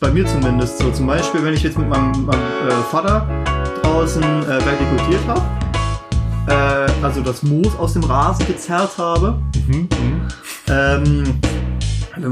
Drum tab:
HH |x-----x--x--x-----x--x--x-----x--x--x-----o--x--|x-----x--x--x-----x--x--x-----x--x--x-----o--x--|x-----x--x--x-----x--x--x-----x--x--x-----o--x--|x-----x--x--x-----x--x--x-----x--x--x-----o--x--|
SD |------------r-----------------------r-----------|------------r-----------o-------o---------------|------------o-----------------------o-----------|------------o-----------------------o-----------|
T2 |------------------------------------------------|------------------------------------o-----------|------------------------------------------------|------------------------------------------------|
FT |------------------------------------------------|----------------------------------------o-------|------------------------------------------------|------------------------------------------------|
BD |o-----------o-----------o-----------o-----------|o-----------o-----------o-----------o-----------|o-----------o-----------o-----------o-----------|o-----------o-----------o-----------o-----------|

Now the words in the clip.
bei mir zumindest so. Zum Beispiel, wenn ich jetzt mit meinem, meinem äh, Vater draußen äh, vertikutiert habe, äh, also das Moos aus dem Rasen gezerrt habe, Mhm, mhm. ähm, bin